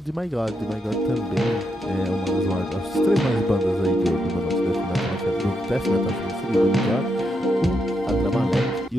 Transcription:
0.47 0.71 A#3 loud
0.47 0.72 D#4 medium
0.47 0.72 G#4 loud
0.47 8.88 A#4 medium
0.47 8.88 F5 medium
0.47 4.02 G#5 medium
0.47 4.02 D#6 medium
0.47 closed hi-hat medium
0.72 closed hi-hat soft
0.91 2.21 G#3 medium
0.91 2.21 C4 medium
0.91 2.22 D#4 medium
0.91 2.22 F4 medium
0.91 2.22 A#4 medium
0.91 muted clean electric guitar stroke soft
0.91 closed hi-hat medium
1.16 1.37 A#3 medium
1.16 1.37 D#4 medium
1.16 1.37 G#4 medium
1.16 closed hi-hat soft
1.37 snare loud
1.37 closed hi-hat medium
1.61 muted clean electric guitar stroke soft
1.61 closed hi-hat soft
1.82 2.16 A#3 medium
1.82 2.16 D#4 medium
1.82 2.17 G#4 medium
1.82 closed hi-hat medium
2.06 closed hi-hat soft
2.26 2.48 G#3 medium
2.26 2.48 C4 medium
2.26 2.48 D#4 medium
2.26 2.48 F4 medium
2.26 2.49 A#4 medium
2.26 closed hi-hat medium
2.50 2.95 A#3 loud
2.50 2.95 D#4 loud
2.50 2.96 G#4 loud
2.50 closed hi-hat soft
2.72 closed hi-hat medium
2.94 3.79 G#3 medium
2.94 3.79 C4 medium
2.94 3.79 D#4 medium
2.94 3.79 F4 medium
2.94 3.79 A#4 loud
2.94 closed hi-hat soft
3.16 snare loud
3.16 closed hi-hat medium
3.40 muted clean electric guitar stroke medium
3.61 muted clean electric guitar stroke soft
3.61 closed hi-hat soft
3.84 4.45 G3 medium
3.84 4.45 A#3 medium
3.84 4.46 D4 medium
3.84 4.46 F4 medium
3.84 4.46 A#4 medium
3.84 closed hi-hat soft
4.05 4.30 A#3 loud
4.05 4.30 F4 loud
4.05 4.30 G4 loud
4.05 8.88 G5 medium
4.05 7.16 D6 medium
4.05 closed hi-hat medium
4.30 closed hi-hat soft
4.49 5.79 G3 medium
4.49 5.80 A#3 medium
4.49 5.80 D4 medium
4.49 5.80 F4 medium
4.49 5.81 A#4 medium
4.49 muted clean electric guitar stroke soft
4.49 closed hi-hat medium
4.74 4.95 A#3 medium
4.74 4.95 F4 medium
4.74 4.95 G4 medium
4.74 closed hi-hat soft
4.95 snare loud
4.95 closed hi-hat medium
5.19 muted clean electric guitar stroke soft
5.19 closed hi-hat soft
5.39 5.74 A#3 medium
5.39 5.74 F4 medium
5.39 5.75 G4 medium
5.39 closed hi-hat medium
5.64 closed hi-hat soft
5.84 6.06 G3 medium
5.84 6.06 A#3 medium
5.84 6.07 D4 medium
5.84 6.07 F4 medium
5.84 6.07 A#4 medium
5.84 closed hi-hat medium
6.08 6.53 A#3 loud
6.08 6.53 F4 loud
6.08 6.54 G4 loud
6.08 snare soft
6.08 closed hi-hat soft
6.30 closed hi-hat medium
6.53 7.16 G3 medium
6.53 7.17 A#3 medium
6.53 7.17 D4 medium
6.53 7.17 F4 medium
6.53 7.17 A#4 loud
6.53 closed hi-hat soft
6.74 snare loud
6.74 closed hi-hat medium
6.98 muted clean electric guitar stroke medium
7.19 7.92 C4 medium
7.19 7.92 F4 medium
7.19 7.92 A#4 medium
7.19 8.88 C6 medium
7.19 closed hi-hat soft
7.43 8.04 G3 medium
7.43 8.04 C4 medium
7.43 8.04 D4 medium
7.43 8.04 F4 medium
7.43 8.04 A#4 medium
7.43 closed hi-hat soft
7.64 7.80 C2 loud
7.64 kick loud
7.64 closed hi-hat medium
7.88 closed hi-hat soft
8.08 8.25 A#1 loud
8.08 8.88 G3 medium
8.08 8.88 C4 medium
8.08 8.88 D4 medium
8.08 8.88 F4 medium
8.08 8.88 A#4 medium
8.08 muted clean electric guitar stroke soft
8.08 closed hi-hat medium
8.32 8.47 C3 loud
8.32 8.53 C4 medium
8.32 8.54 F4 medium
8.32 8.54 A#4 medium
8.32 closed hi-hat soft
8.53 8.69 C3 medium
8.53 snare loud
8.53 closed hi-hat medium
8.77 muted clean electric guitar stroke soft
8.77 closed hi-hat soft

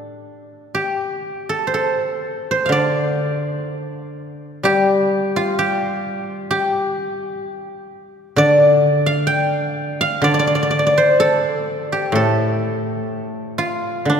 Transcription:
0.00 1.57 D4 medium
0.00 0.19 G4 medium
0.00 0.73 A4 medium
0.75 3.10 G4 medium
1.49 1.74 A4 medium
1.67 2.51 C5 medium
1.74 3.93 A4 medium
2.51 4.49 C5 medium
2.66 5.57 D3 medium
2.66 4.32 F5 medium
2.72 4.57 D5 medium
4.63 7.44 G3 medium
4.63 5.58 G4 loud
5.36 7.89 F4 medium
5.59 6.50 G4 medium
6.51 8.86 G4 medium
8.36 10.20 D3 medium
8.36 10.23 D5 loud
9.06 9.71 F5 medium
9.27 9.71 G5 medium
9.71 10.01 F5 medium
10.01 11.68 F5 loud
10.22 13.10 D3 medium
10.22 10.34 D5 loud
10.34 10.39 D5 medium
10.39 10.47 D5 medium
10.47 10.55 D5 medium
10.55 10.62 D5 medium
10.63 10.70 D5 medium
10.71 10.79 D5 medium
10.79 10.86 D5 medium
10.87 12.71 D5 medium
10.98 12.96 C5 medium
11.20 12.15 A4 medium
11.92 14.20 G4 medium
12.12 14.07 A2 medium
12.12 14.20 A4 medium
13.58 14.20 F4 medium
14.05 14.20 D3 medium
14.10 14.20 D4 medium

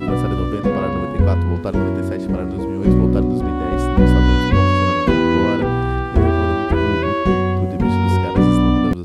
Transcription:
0.07 0.44 B1 medium
0.07 0.62 B3 medium
0.07 0.63 D4 medium
0.07 0.63 F#4 medium
0.07 0.63 B4 medium
0.07 0.63 D5 medium
0.63 0.99 C#2 medium
0.63 1.19 C#3 medium
0.63 1.17 G#3 medium
0.63 1.17 B3 medium
0.63 1.18 F4 medium
0.63 1.19 B4 medium
0.63 1.22 C#5 medium
1.18 1.54 F2 medium
1.18 1.73 G#3 medium
1.18 1.73 B3 medium
1.18 1.74 F4 medium
1.18 1.74 B4 medium
1.18 1.62 B4 medium
1.73 2.09 F#2 medium
1.73 2.27 F#3 medium
1.73 2.27 C#4 medium
1.73 2.28 E4 medium
1.73 2.28 A#4 loud
2.27 2.65 C#2 medium
2.27 2.58 F#3 medium
2.27 2.58 C#4 medium
2.27 2.58 E4 medium
2.27 2.57 A#4 medium
2.58 2.84 C#4 soft
2.58 2.84 E4 soft
2.58 2.84 A#4 medium
2.84 3.21 B1 medium
2.84 3.40 B2 medium
2.84 3.40 F#3 medium
2.84 3.40 B3 medium
2.84 3.40 D4 medium
2.84 3.40 F#4 loud
2.84 3.40 C#5 medium
3.40 3.67 C#2 medium
3.40 3.70 B3 medium
3.40 3.71 D4 medium
3.40 3.99 F#4 loud
3.40 3.71 F#4 medium
3.40 3.69 C#5 medium
3.71 3.94 B1 medium
3.71 3.95 B3 soft
3.71 3.96 D4 soft
3.71 3.96 F#4 soft
3.71 3.96 C#5 soft
3.96 4.33 B1 medium
3.96 4.52 B2 medium
3.96 4.52 F#3 medium
3.96 4.50 B3 medium
3.96 4.51 D4 medium
3.96 4.51 F#4 medium
3.96 4.52 B4 medium
3.96 4.53 B4 loud
4.51 4.87 F#2 medium
4.51 5.05 B3 medium
4.51 5.06 D4 medium
4.51 5.07 F#4 medium
4.51 5.06 B4 medium
4.51 5.09 C#5 loud
5.06 5.43 E2 medium
5.06 5.61 E3 medium
5.06 5.59 B3 medium
5.06 5.60 E4 medium
5.06 5.60 G4 medium
5.06 5.61 B4 loud
5.06 5.64 B4 loud
5.61 5.97 B1 medium
5.61 6.15 B3 medium
5.61 6.14 E4 medium
5.61 6.14 G4 medium
5.61 6.16 G4 loud
5.61 6.16 B4 medium
6.15 6.51 E2 loud
6.15 6.69 E4 medium
6.15 6.70 G4 medium
6.15 6.74 G4 loud
6.15 6.70 C#5 loud
6.15 6.71 E5 medium
6.70 7.06 E2 medium
6.70 7.25 E4 medium
6.70 7.25 G4 medium
6.70 7.04 B4 loud
6.70 7.25 C#5 medium
6.70 7.26 E5 medium
7.03 7.57 C#5 loud
7.25 7.61 F#2 medium
7.25 7.79 F#3 medium
7.25 7.80 B3 medium
7.25 7.79 F#4 medium
7.25 7.81 C#5 loud
7.79 8.16 F#2 medium
7.79 8.10 A#3 medium
7.79 8.10 C#4 medium
7.79 8.10 F#4 medium
7.79 8.08 A#4 medium
7.79 8.38 A#4 loud
8.10 8.36 C#4 soft
8.10 8.35 F#4 soft
8.10 8.36 A#4 soft
8.35 8.72 B1 medium
8.35 8.91 B2 medium
8.35 8.91 F#3 medium
8.35 8.89 B3 loud
8.35 8.90 D4 medium
8.35 8.91 F#4 medium
8.35 8.91 B4 medium
8.35 8.92 D5 loud

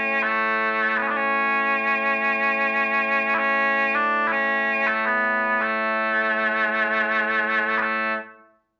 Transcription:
0.00 8.17 A2 medium
0.00 0.23 A3 medium
0.00 0.23 C#4 loud
0.23 0.97 A3 medium
0.97 1.02 B3 medium
1.02 1.07 C#4 medium
1.08 1.17 D4 medium
1.17 3.35 C#4 loud
3.35 3.95 C#4 loud
3.35 3.39 E4 loud
3.95 4.28 D4 loud
4.28 4.32 E4 loud
4.32 4.87 C#4 loud
4.87 5.06 A3 medium
5.06 5.62 B3 medium
5.62 7.78 A3 medium
7.78 8.17 A3 medium
7.78 7.82 B3 medium

